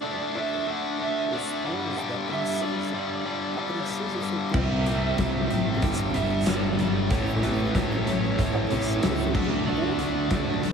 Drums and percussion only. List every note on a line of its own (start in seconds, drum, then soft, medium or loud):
4.54 kick loud
4.54 crash medium
4.86 closed hi-hat medium
5.18 kick medium
5.18 snare loud
5.18 closed hi-hat medium
5.18 tambourine loud
5.51 closed hi-hat medium
5.82 kick medium
5.82 closed hi-hat loud
6.14 closed hi-hat medium
6.46 snare loud
6.46 closed hi-hat loud
6.46 tambourine loud
6.79 closed hi-hat medium
7.10 kick loud
7.10 closed hi-hat loud
7.43 closed hi-hat medium
7.75 kick medium
7.75 snare loud
7.75 closed hi-hat loud
7.75 tambourine loud
8.07 closed hi-hat medium
8.24 snare soft
8.39 kick medium
8.39 closed hi-hat loud
8.70 closed hi-hat medium
9.03 snare loud
9.03 closed hi-hat loud
9.03 tambourine loud
9.35 kick loud
9.35 crash loud
9.99 closed hi-hat medium
10.31 kick medium
10.31 snare loud
10.31 closed hi-hat loud
10.31 tambourine loud
10.63 closed hi-hat medium